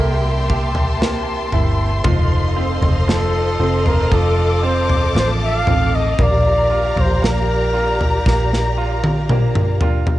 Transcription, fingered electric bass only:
0, 0, Header, 1, 2, 480
1, 0, Start_track
1, 0, Key_signature, -2, "major"
1, 0, Tempo, 1034483
1, 951, Time_signature, 4, 2, 24, 8
1, 4728, End_track
2, 0, Start_track
2, 0, Title_t, "Fingered electric bass"
2, 0, Program_c, 0, 33
2, 0, Note_on_c, 0, 36, 119
2, 691, Note_off_c, 0, 36, 0
2, 706, Note_on_c, 0, 31, 103
2, 932, Note_off_c, 0, 31, 0
2, 950, Note_on_c, 0, 29, 100
2, 1292, Note_off_c, 0, 29, 0
2, 1306, Note_on_c, 0, 29, 100
2, 1650, Note_off_c, 0, 29, 0
2, 1669, Note_on_c, 0, 29, 101
2, 1893, Note_off_c, 0, 29, 0
2, 1911, Note_on_c, 0, 29, 114
2, 2373, Note_off_c, 0, 29, 0
2, 2389, Note_on_c, 0, 33, 90
2, 2613, Note_off_c, 0, 33, 0
2, 2632, Note_on_c, 0, 33, 106
2, 2855, Note_off_c, 0, 33, 0
2, 2870, Note_on_c, 0, 34, 101
2, 3212, Note_off_c, 0, 34, 0
2, 3230, Note_on_c, 0, 34, 107
2, 3342, Note_off_c, 0, 34, 0
2, 3351, Note_on_c, 0, 34, 97
2, 3813, Note_off_c, 0, 34, 0
2, 3833, Note_on_c, 0, 34, 95
2, 4554, Note_off_c, 0, 34, 0
2, 4554, Note_on_c, 0, 29, 98
2, 4728, Note_off_c, 0, 29, 0
2, 4728, End_track
0, 0, End_of_file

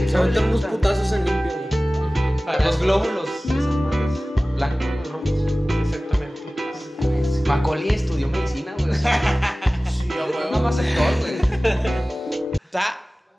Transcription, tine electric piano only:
0, 0, Header, 1, 2, 480
1, 0, Start_track
1, 0, Tempo, 883392
1, 1890, Time_signature, 4, 2, 24, 8
1, 6835, End_track
2, 0, Start_track
2, 0, Title_t, "Tine electric piano"
2, 0, Program_c, 0, 4
2, 0, Note_on_c, 0, 62, 76
2, 0, Note_on_c, 0, 64, 68
2, 0, Note_on_c, 0, 67, 70
2, 0, Note_on_c, 0, 71, 83
2, 74, Control_c, 0, 64, 127
2, 1862, Note_off_c, 0, 62, 0
2, 1867, Note_off_c, 0, 64, 0
2, 1872, Note_on_c, 0, 60, 65
2, 1873, Note_off_c, 0, 67, 0
2, 1878, Note_off_c, 0, 71, 0
2, 1885, Note_on_c, 0, 64, 61
2, 1894, Note_on_c, 0, 66, 55
2, 1897, Control_c, 0, 64, 0
2, 1906, Note_on_c, 0, 70, 52
2, 1934, Note_off_c, 0, 70, 0
2, 1942, Note_on_c, 0, 71, 74
2, 1992, Control_c, 0, 64, 127
2, 2822, Note_off_c, 0, 60, 0
2, 2828, Note_off_c, 0, 64, 0
2, 2833, Note_off_c, 0, 66, 0
2, 2836, Note_on_c, 0, 62, 73
2, 2847, Note_on_c, 0, 64, 72
2, 2856, Control_c, 0, 64, 0
2, 2857, Note_off_c, 0, 71, 0
2, 2857, Note_on_c, 0, 69, 68
2, 2868, Note_on_c, 0, 71, 79
2, 2945, Control_c, 0, 64, 127
2, 3783, Note_off_c, 0, 62, 0
2, 3789, Note_off_c, 0, 64, 0
2, 3794, Note_off_c, 0, 69, 0
2, 3795, Note_on_c, 0, 62, 75
2, 3800, Note_off_c, 0, 71, 0
2, 3807, Note_on_c, 0, 64, 78
2, 3817, Control_c, 0, 64, 0
2, 3819, Note_on_c, 0, 67, 68
2, 3829, Note_on_c, 0, 71, 92
2, 3909, Control_c, 0, 64, 127
2, 5700, Note_off_c, 0, 62, 0
2, 5706, Note_off_c, 0, 64, 0
2, 5708, Note_on_c, 0, 60, 77
2, 5712, Note_off_c, 0, 67, 0
2, 5717, Note_off_c, 0, 71, 0
2, 5720, Note_on_c, 0, 64, 68
2, 5730, Note_on_c, 0, 66, 74
2, 5735, Control_c, 0, 64, 0
2, 5742, Note_on_c, 0, 71, 85
2, 5818, Control_c, 0, 64, 127
2, 5971, Note_off_c, 0, 71, 0
2, 6330, Note_on_c, 0, 76, 53
2, 6330, Note_on_c, 0, 81, 60
2, 6442, Note_on_c, 0, 78, 60
2, 6443, Note_off_c, 0, 76, 0
2, 6443, Note_off_c, 0, 81, 0
2, 6447, Note_on_c, 0, 72, 55
2, 6562, Note_off_c, 0, 78, 0
2, 6564, Note_off_c, 0, 72, 0
2, 6571, Note_on_c, 0, 69, 56
2, 6571, Note_on_c, 0, 74, 65
2, 6659, Note_off_c, 0, 60, 0
2, 6665, Note_off_c, 0, 64, 0
2, 6665, Note_on_c, 0, 62, 77
2, 6670, Note_off_c, 0, 66, 0
2, 6676, Note_on_c, 0, 64, 70
2, 6680, Note_off_c, 0, 69, 0
2, 6686, Note_on_c, 0, 69, 70
2, 6696, Control_c, 0, 64, 0
2, 6698, Note_on_c, 0, 71, 81
2, 6799, Note_off_c, 0, 74, 0
2, 6804, Control_c, 0, 64, 127
2, 6835, Note_off_c, 0, 62, 0
2, 6835, Note_off_c, 0, 64, 0
2, 6835, Note_off_c, 0, 69, 0
2, 6835, Note_off_c, 0, 71, 0
2, 6835, End_track
0, 0, End_of_file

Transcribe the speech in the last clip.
¿De Se vale, unos puta? putazos en limpio, güey. Para Los eso. glóbulos, esas madres. Blancos, no rojos. Exactamente. ¿Sabes? Macaulay estudió medicina, güey. O sea, Sí, a huevo. nada más actor, güey. Está.